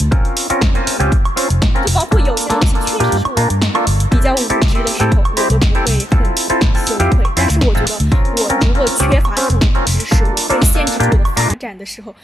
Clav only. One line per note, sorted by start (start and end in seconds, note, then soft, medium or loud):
0.11 0.46 C4 medium
0.11 0.47 C#4 medium
0.11 0.47 F4 medium
0.11 0.47 A#4 medium
0.50 0.72 C4 medium
0.50 0.72 C#4 medium
0.50 0.72 F4 medium
0.50 0.72 A#4 medium
0.75 0.97 C4 medium
0.75 0.97 C#4 medium
0.75 0.97 F4 medium
0.75 0.97 A#4 medium
0.99 1.16 C4 medium
0.99 1.17 C#4 medium
0.99 1.17 F4 medium
0.99 1.17 G4 loud
1.36 1.48 C4 medium
1.36 1.48 C#4 medium
1.36 1.48 F4 medium
1.36 1.48 C5 loud
1.75 1.85 C4 loud
1.75 1.85 C#4 medium
1.75 1.85 F4 medium
1.75 1.85 A#4 loud
2.11 2.46 A#3 medium
2.11 2.47 D4 medium
2.11 2.47 F4 medium
2.11 2.47 A4 loud
2.49 2.72 A#3 medium
2.49 2.72 D4 medium
2.49 2.72 F4 medium
2.49 2.72 A4 medium
2.75 2.97 A#3 medium
2.75 2.97 D4 medium
2.75 2.97 F4 medium
2.75 2.97 A4 medium
3.00 3.17 A#3 medium
3.00 3.17 D4 medium
3.00 3.17 F4 medium
3.00 3.17 G4 loud
3.37 3.48 A#3 medium
3.37 3.48 D4 medium
3.37 3.48 F4 medium
3.37 3.48 A#4 loud
3.75 3.85 A#3 loud
3.75 3.85 D4 medium
3.75 3.85 F4 medium
3.75 3.85 A4 loud
4.11 4.47 C4 medium
4.11 4.47 E4 medium
4.11 4.47 G4 medium
4.11 4.47 A4 medium
4.50 4.72 C4 medium
4.50 4.72 E4 medium
4.50 4.72 G4 medium
4.50 4.72 A4 medium
4.75 4.97 C4 medium
4.75 4.97 E4 medium
4.75 4.97 G4 medium
4.75 4.97 A4 medium
5.00 5.16 C4 medium
5.00 5.17 E4 medium
5.00 5.17 G4 medium
5.00 5.17 A4 loud
5.37 5.48 C4 loud
5.37 5.48 E4 medium
5.37 5.48 G4 medium
5.37 5.48 C5 loud
5.75 5.85 C4 loud
5.75 5.85 E4 medium
5.75 5.85 G4 loud
5.75 5.85 A4 loud
6.12 6.47 C4 medium
6.12 6.47 E4 medium
6.12 6.47 F4 medium
6.12 6.47 A4 loud
6.50 6.72 C4 medium
6.50 6.72 E4 medium
6.50 6.72 F4 medium
6.50 6.72 A4 medium
6.74 6.96 C4 medium
6.74 6.97 E4 medium
6.74 6.97 F4 medium
6.74 6.97 A4 medium
6.99 7.16 C4 medium
6.99 7.17 E4 medium
6.99 7.17 F4 medium
6.99 7.17 G4 loud
7.36 7.48 C4 medium
7.36 7.48 E4 medium
7.36 7.48 F4 medium
7.36 7.48 C5 loud
7.75 7.85 C4 loud
7.75 7.85 E4 loud
7.75 7.85 F4 loud
7.75 7.85 A4 loud
8.12 8.47 C4 medium
8.12 8.47 C#4 medium
8.12 8.47 F4 medium
8.12 8.47 A#4 medium
8.49 8.72 C4 medium
8.49 8.72 C#4 medium
8.49 8.72 F4 medium
8.49 8.72 A#4 medium
8.75 8.97 C4 medium
8.75 8.97 C#4 medium
8.75 8.97 F4 medium
8.75 8.97 A#4 medium
9.00 9.17 C4 medium
9.00 9.17 C#4 medium
9.00 9.17 F4 medium
9.00 9.17 G4 loud
9.36 9.48 C4 medium
9.36 9.48 C#4 medium
9.36 9.48 F4 medium
9.36 9.48 C5 loud
9.75 9.85 C4 loud
9.75 9.85 C#4 loud
9.75 9.85 F4 medium
9.75 9.85 A#4 loud
10.11 10.46 A#3 medium
10.11 10.47 D4 medium
10.11 10.47 F4 medium
10.11 10.47 A4 medium
10.49 10.72 A#3 medium
10.49 10.72 D4 medium
10.49 10.72 F4 medium
10.49 10.72 A4 medium
10.75 10.97 A#3 medium
10.75 10.97 D4 medium
10.75 10.97 F4 medium
10.75 10.97 A4 medium
11.00 11.17 A#3 medium
11.00 11.17 D4 medium
11.00 11.17 F4 medium
11.00 11.17 G4 loud
11.36 11.48 A#3 medium
11.36 11.48 D4 medium
11.36 11.48 F4 medium
11.36 11.48 A#4 loud